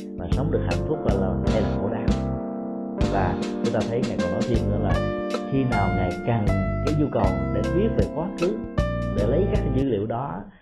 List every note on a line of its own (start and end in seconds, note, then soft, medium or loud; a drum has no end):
0.00 1.03 G3 medium
0.00 1.04 A#3 medium
0.00 0.28 D4 medium
0.00 0.29 F4 medium
0.00 0.30 A4 medium
0.18 muted fretless electric bass stroke soft
0.32 0.84 G1 medium
0.32 0.54 C4 soft
0.32 0.53 A4 medium
0.32 kick medium
0.32 closed hi-hat medium
0.55 0.70 E4 medium
0.55 0.70 C5 medium
0.70 0.92 F4 medium
0.70 0.91 D5 medium
0.70 cross-stick medium
0.70 closed hi-hat medium
0.94 1.30 A4 medium
0.94 1.30 F5 medium
1.05 1.42 G3 medium
1.05 1.44 A#3 medium
1.05 1.47 C4 medium
1.05 kick medium
1.10 1.42 C2 medium
1.10 1.48 E4 medium
1.10 1.49 A#4 medium
1.10 closed hi-hat medium
1.44 1.72 G3 medium
1.44 1.73 A#3 medium
1.44 kick medium
1.44 crash medium
1.48 1.75 C2 medium
1.48 1.75 C4 medium
1.48 1.76 E4 medium
1.48 1.77 A#4 medium
1.48 snare medium
2.08 2.34 C2 medium
2.08 2.34 G4 medium
2.08 2.34 E5 medium
2.08 kick medium
2.08 snare medium
2.98 3.26 G3 medium
2.98 3.27 A#3 medium
2.98 3.28 D4 medium
2.98 kick medium
2.98 crash medium
3.02 3.29 G1 loud
3.02 3.30 F4 medium
3.02 snare medium
3.12 3.34 A#4 medium
3.41 snare medium
3.64 snare medium
3.80 snare medium
4.02 snare medium
4.18 4.91 C5 medium
4.18 snare medium
4.40 snare medium
4.52 5.07 G1 medium
4.52 7.18 G3 medium
4.52 4.62 A3 soft
4.52 6.81 A#3 medium
4.52 6.81 D4 medium
4.52 7.20 D4 medium
4.52 6.81 F4 medium
4.52 kick loud
4.52 closed hi-hat medium
4.58 7.20 A#3 medium
4.58 7.21 F4 medium
4.58 7.22 A4 medium
4.90 4.94 C#5 medium
4.90 kick medium
4.94 5.74 D5 medium
4.94 closed hi-hat medium
5.18 muted fretless electric bass stroke soft
5.30 cross-stick loud
5.30 closed hi-hat medium
5.55 muted fretless electric bass stroke soft
5.72 6.04 A1 medium
5.72 6.44 F5 loud
5.72 closed hi-hat medium
6.11 closed hi-hat medium
6.33 muted fretless electric bass stroke soft
6.47 6.99 G1 medium
6.47 7.21 E5 medium
6.47 kick medium
6.47 closed hi-hat medium
6.87 cross-stick medium
6.87 closed hi-hat medium
7.19 9.10 G3 medium
7.19 9.11 A#3 medium
7.19 9.12 C4 medium
7.19 7.25 D#5 medium
7.24 7.90 C2 medium
7.24 8.75 A#3 medium
7.24 8.75 C4 medium
7.24 7.32 D4 soft
7.24 8.75 E4 medium
7.24 9.14 A#4 medium
7.24 7.64 E5 medium
7.24 kick medium
7.24 closed hi-hat medium
7.32 9.17 E4 medium
7.64 8.74 C5 medium
7.64 closed hi-hat medium
7.99 kick medium
7.99 closed hi-hat medium
8.38 cross-stick loud
8.38 closed hi-hat medium
8.64 muted fretless electric bass stroke soft
8.78 9.12 A#1 medium
8.78 9.82 D5 medium
8.78 kick medium
8.78 closed hi-hat medium
9.02 closed hi-hat soft
9.12 9.82 G3 medium
9.12 9.82 A3 medium
9.12 9.82 C4 medium
9.16 9.50 A1 medium
9.16 9.24 B3 soft
9.16 9.82 E4 medium
9.16 9.82 G4 medium
9.16 closed hi-hat medium
9.21 9.82 C4 medium
9.21 9.82 A4 medium
9.55 9.82 A1 medium
9.55 kick medium
9.55 closed hi-hat medium
9.78 closed hi-hat soft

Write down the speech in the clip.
mà sống được hạnh phúc hay là hay là khổ đau và chúng ta thấy ngài còn nói thêm nữa là khi nào ngài cần cái nhu cầu để biết về quá khứ, để lấy các dữ liệu đó